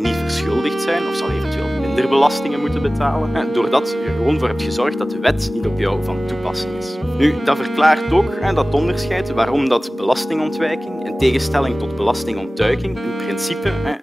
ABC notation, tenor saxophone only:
X:1
M:4/4
L:1/16
Q:"Swing 16ths" 1/4=86
K:D#m
V:1 name="Tenor saxophone"
E2 =G6 D2 C4 B,2 | A,12- A,2 z2 | F,8 B,2 A,4- A, G,- | G,8- G,3 z4 z |
=G,8 B,2 A,4 A,2 |]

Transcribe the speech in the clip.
niet verschuldigd zijn of zal eventueel minder belastingen moeten betalen, doordat je gewoon voor hebt gezorgd dat de wet niet op jou van toepassing is. Nu, dat verklaart ook dat onderscheid waarom dat belastingontwijking, in tegenstelling tot belastingontduiking, in principe